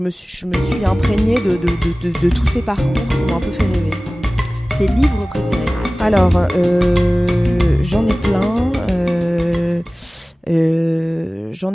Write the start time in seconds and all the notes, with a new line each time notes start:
0.53 C2 D4 D#4 F4 A#4, kick, cross-stick, closed hi-hat
0.71 cross-stick, closed hi-hat, high conga
0.86 G2 D4 D#4 F4 A#4, closed hi-hat
1.03 G2, kick, cross-stick, high conga
1.18 kick, closed hi-hat
1.36 cross-stick
1.49 closed hi-hat, low conga
1.67 A#1, kick, cross-stick
1.81 kick, cross-stick, closed hi-hat
2.14 C2, cross-stick, closed hi-hat
2.31 kick, closed hi-hat, high conga
2.46 D#2, kick, cross-stick, closed hi-hat
2.78 C3 D4 D#4 F4 C5, closed hi-hat, low conga
2.95 kick, cross-stick, high conga
3.10 C2 D4 D#4 F4 A#4, kick, cross-stick, closed hi-hat
3.28 cross-stick, closed hi-hat, high conga
3.42 G2 D4 D#4 F4 C5, closed hi-hat
3.59 G2, kick, cross-stick, closed hi-hat, high conga
3.74 kick, closed hi-hat
3.91 cross-stick, closed hi-hat
4.06 closed hi-hat, low conga
4.23 A#1, kick, cross-stick, closed hi-hat
4.38 kick, cross-stick, closed hi-hat
4.56 closed hi-hat
4.70 C2 D#5, cross-stick, closed hi-hat
4.88 F5, kick, high conga
5.03 F2 G5, kick, cross-stick, closed hi-hat
5.20 closed hi-hat
5.35 A#1 C#4 D#4 G#4 C5, closed hi-hat, low conga
5.52 kick, cross-stick, closed hi-hat, high conga
5.66 A#1, kick, cross-stick, closed hi-hat
5.84 cross-stick, closed hi-hat, high conga
5.98 F2 C#4 D#4 G#4 C5, closed hi-hat
6.16 F2, kick, cross-stick, high conga
6.31 kick, closed hi-hat
6.50 cross-stick
6.64 closed hi-hat, low conga
6.81 G#1, kick, cross-stick
6.96 kick, cross-stick, closed hi-hat
7.28 A#1, cross-stick, closed hi-hat
7.45 kick, closed hi-hat, high conga
7.60 C#2, kick, cross-stick, closed hi-hat
7.92 A#2 C#4 D#4 G#4 C5, closed hi-hat, low conga
8.09 kick, cross-stick, high conga
8.24 A#1 C#4 D#4 G#4 A#4, kick, cross-stick, closed hi-hat
8.41 cross-stick, closed hi-hat, high conga
8.56 F2 C#4 D#4 G#4 C5, closed hi-hat
8.73 F2, kick, cross-stick, closed hi-hat, high conga, low conga
8.88 kick, closed hi-hat
9.06 cross-stick, closed hi-hat, high conga
9.21 closed hi-hat, low conga
9.38 G#1, kick, cross-stick, closed hi-hat
9.53 kick, cross-stick, closed hi-hat
9.70 closed hi-hat
9.86 A#1, cross-stick, closed hi-hat
10.02 kick, high conga
10.17 C#2, kick, snare
10.35 high tom
10.49 A#2 C#4 D#4 G#4 C#5, mid tom, low conga
10.66 floor tom, high conga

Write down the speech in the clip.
me suis, je me suis imprégnée de, de, de, de, tous ces parcours qui m'ont un peu fait rêver. Tes livres préférés Alors, j'en ai plein. j'en